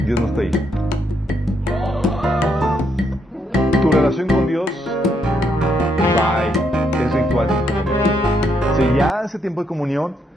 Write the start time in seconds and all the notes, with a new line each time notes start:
Already playing: C#2
0.16 F3 C4 D#4, high bongo, high conga
0.35 high bongo, high conga
0.53 high bongo, high conga, claves
0.72 G#1 F3 C4 D#4, high bongo, high conga
0.91 high bongo, high conga
1.10 high bongo, high conga
1.28 G1, high bongo, low bongo, high conga, claves
1.48 high conga
1.66 A3 B3 F4, high bongo, high conga, claves
1.85 high bongo, high conga
2.04 high bongo, high conga
2.23 D2 F4 B4 D5 F5, high bongo, high conga
2.42 G4 B4 D5 G5, high bongo, high conga, low conga, claves
2.61 A3 B3 F4 A4 A5, high bongo, high conga, low conga
2.79 C2, high bongo, low bongo, high conga
2.99 high conga, claves
3.54 C2 C4 E4 G4, high bongo, high conga, claves
3.73 C2 C4 E4 G4, high bongo, high conga, claves
3.92 C2 C4 E4 G4, high bongo, high conga, claves
4.29 C2 C4 E4 G4, high bongo, high conga, claves
4.67 C#3, high bongo, high conga, claves
4.86 A#3 A#4 C#5, high bongo, high conga
5.05 high bongo, high conga
5.23 A#1 D#3 G3 G4 G5, high bongo, high conga
5.42 D#3, high bongo, high conga, low conga, claves
5.61 G3 A#3 A#4 C#5, high bongo, high conga, low conga
5.79 D#2 F3, high bongo, low bongo, high conga
5.98 D#3 F3 G#3 G#4 G#5, high conga, claves
6.17 G#3 G#4 G#5, high bongo, high conga
6.36 F3, high bongo, high conga
6.54 C4 C5 D#5, high bongo, high conga, claves
6.73 D#2 D#3 C4 C5 D#5, high bongo, high conga
6.93 D#3, high bongo, high conga
7.10 C4 C5 D#5, high bongo, high conga
7.29 C#2 F3, high bongo, low bongo, high conga, claves
7.49 G#3 G#4 G#5, high conga
7.68 G3, high bongo, high conga, claves
7.86 C3 G#3 C5 C#5, high bongo, high conga
8.05 high bongo, high conga
8.23 G#1 F3 G#3 G#4 G#5, high bongo, high conga
8.43 F3, high bongo, high conga, low conga, claves
8.61 C3 D#3 G#3 C5 C#5, high bongo, high conga
8.80 C2 G3, high bongo, low bongo, high conga
9.00 F3 G3 G4 G5, high conga, claves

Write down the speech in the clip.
Dios no está ahí. Tu relación con Dios, bye, es ritual sin comunión. Si ya ese tiempo de comunión